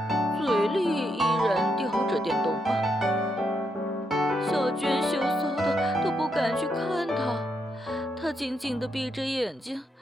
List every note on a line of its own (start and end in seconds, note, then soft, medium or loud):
0.10 0.37 F#3 medium
0.10 0.37 A3 medium
0.10 0.38 D4 medium
0.10 0.45 F#5 medium
0.10 0.47 A5 loud
0.47 0.74 F#3 soft
0.47 0.74 A3 medium
0.47 0.74 D4 medium
0.47 1.17 A5 medium
0.47 1.20 D6 loud
0.84 1.10 F#3 medium
0.84 1.11 A3 medium
0.84 1.11 D4 medium
1.20 1.55 E3 medium
1.20 1.37 A5 medium
1.20 1.38 C#6 loud
1.39 1.56 G5 medium
1.39 1.57 B5 loud
1.56 1.83 G3 medium
1.56 1.83 A3 soft
1.56 1.83 C#4 medium
1.56 1.91 F#5 medium
1.56 1.93 A5 loud
1.93 2.19 G3 medium
1.93 2.19 A3 medium
1.93 2.20 C#4 medium
1.93 2.27 G5 medium
1.93 2.25 B5 loud
2.30 2.56 G3 medium
2.30 2.56 A3 medium
2.30 2.56 C#4 medium
2.30 2.64 F#5 medium
2.30 2.66 A5 loud
2.65 3.01 A2 medium
2.65 2.83 E5 medium
2.65 2.83 G5 loud
2.83 3.00 F#5 medium
2.83 3.01 A5 medium
3.01 3.28 G3 medium
3.01 3.28 A3 medium
3.01 3.28 C#4 medium
3.01 3.36 D5 medium
3.01 3.34 F#5 loud
3.37 3.64 G3 medium
3.37 3.64 A3 medium
3.37 3.65 C#4 medium
3.37 3.72 E5 medium
3.37 3.70 G5 medium
3.75 4.01 G3 soft
3.75 4.01 A3 medium
3.75 4.01 C#4 medium
4.11 4.46 D3 medium
4.11 4.28 F#4 medium
4.11 4.29 A4 loud
4.30 4.47 G4 medium
4.30 4.48 B4 medium
4.47 4.73 F#3 soft
4.47 4.74 A3 soft
4.47 4.74 D4 medium
4.47 4.81 F#4 medium
4.47 4.69 A4 medium
4.83 5.10 F#3 soft
4.83 5.11 A3 soft
4.83 5.11 D4 medium
4.83 5.01 F#4 medium
4.83 5.02 A4 medium
5.03 5.20 B4 medium
5.03 5.21 D5 medium
5.21 5.48 F#3 soft
5.21 5.48 A3 soft
5.21 5.48 D4 medium
5.21 5.56 D5 medium
5.21 5.54 F#5 medium
5.58 5.94 G2 medium
5.58 5.76 B4 medium
5.58 5.76 E5 loud
5.77 5.95 D5 medium
5.77 5.95 F#5 medium
5.95 6.22 E3 soft
5.95 6.23 B3 soft
5.95 6.23 E4 medium
5.95 6.30 E5 medium
5.95 6.29 G5 loud
6.32 6.60 E3 soft
6.32 6.60 B3 soft
6.32 6.61 E4 medium
6.32 6.51 B4 medium
6.32 6.51 E5 medium
6.52 6.70 A4 medium
6.52 6.71 C#5 medium
6.70 6.98 E3 soft
6.70 6.98 B3 soft
6.70 6.99 E4 soft
6.70 7.07 G4 medium
6.70 6.93 B4 medium
7.09 7.64 A2 medium
7.09 7.72 A3 soft
7.09 7.72 E4 soft
7.09 7.83 A4 medium
7.09 7.87 D5 medium
7.86 8.41 E2 medium
7.86 9.75 A4 soft
7.86 9.01 C#5 medium
8.64 9.17 A1 soft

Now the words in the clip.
嘴里依然叼着电动棒。小娟羞臊的都不敢去看他，她紧紧的闭着眼睛，